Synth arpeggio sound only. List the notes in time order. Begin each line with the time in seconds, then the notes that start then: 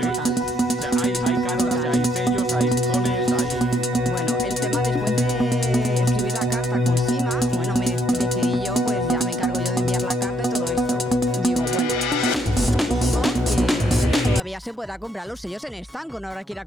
0.03 B3
0.25 B3
0.37 B3
0.59 B3
0.70 B3
0.92 B3
1.04 B3
1.26 B3
1.37 B3
1.60 B3
1.71 B3
1.94 B3
2.04 B3
2.27 B3
2.38 B3
2.61 B3
2.71 B3
2.94 B3
3.05 B3
3.28 B3
3.39 B3
3.61 B3
3.73 B3
3.95 B3
4.06 B3
4.28 B3
4.40 B3
4.51 B3
4.62 C#4
4.73 D4
4.95 D4
5.07 A3
5.18 B3
5.40 B3
5.52 B3
5.74 B3
5.85 B3
6.07 B3
6.19 B3
6.41 B3
6.52 B3
6.75 B3
6.86 B3
7.08 B3
7.19 B3
7.42 B3
7.53 B3
7.76 B3
7.86 B3
8.09 B3
8.20 B3
8.43 B3
8.54 B3
8.76 B3
8.87 B3
9.10 B3
9.21 B3
9.43 B3
9.55 B3
9.77 B3
9.88 B3
10.10 B3
10.22 B3
10.44 B3
10.55 B3
10.78 B3
10.89 B3
11.11 B3
11.22 B3
11.45 B3
11.56 B3
11.79 B3
11.89 B4
12.12 D4
12.23 B3
12.34 B3
12.57 B3
12.68 B3
12.91 B3
13.01 B3
13.24 B3
13.35 B3
13.58 B3
13.69 B3
13.91 B3
14.02 B3
14.25 B3
14.36 B3